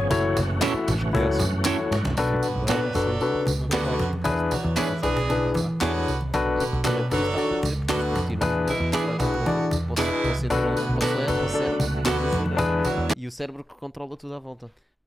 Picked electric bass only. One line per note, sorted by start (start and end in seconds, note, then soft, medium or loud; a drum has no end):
0.10 0.33 F#1 loud
0.36 0.59 F#1 medium
0.74 muted picked electric bass stroke medium
0.88 1.11 A1 medium
1.14 1.37 C#2 medium
1.39 1.74 F#2 loud
1.91 2.03 G#2 medium
2.04 2.16 C2 medium
2.17 2.40 B1 loud
2.56 2.68 B1 medium
2.69 2.92 B2 medium
2.95 3.18 F#1 medium
3.34 muted picked electric bass stroke soft
3.46 3.70 C#2 medium
3.73 3.96 D2 loud
3.99 4.22 F2 medium
4.25 4.48 E2 medium
4.64 4.76 E2 medium
4.77 5.00 E3 medium
5.03 5.26 B1 medium
5.30 5.52 B1 medium
5.55 5.78 E3 medium
5.81 6.04 E2 loud
6.07 6.30 C2 medium
6.33 6.56 B1 medium
6.73 6.84 B1 medium
6.85 7.08 B2 medium
7.11 7.34 F#1 medium
7.50 muted picked electric bass stroke soft
7.63 7.86 C#2 medium
7.89 8.12 D2 medium
8.15 8.39 F2 medium
8.41 8.64 E2 medium
8.80 8.92 E2 medium
8.93 9.16 E3 medium
9.20 9.43 B1 medium
9.46 9.69 E3 medium
9.71 9.94 E2 medium
9.98 10.09 E1 medium
10.24 10.47 C2 medium
10.50 10.73 B1 medium
10.89 11.01 B1 medium
11.02 11.29 B2 medium
11.28 11.51 F#1 medium
11.67 muted picked electric bass stroke soft
11.79 12.03 C#2 medium
12.06 12.29 D2 medium
12.32 12.55 F2 medium
12.59 12.81 E2 loud
12.98 13.09 E2 medium